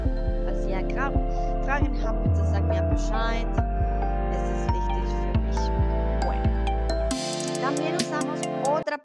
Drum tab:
CC |------------------------|------------------------|------------------------|------------------------|
HH |------------------------|------------------------|------------------------|------------------------|
SD |------------------------|------------------------|------------------------|------------------------|

CC |x-----------------------|
HH |x--xxxx--x--x--x--x--x--|
SD |------------o-----------|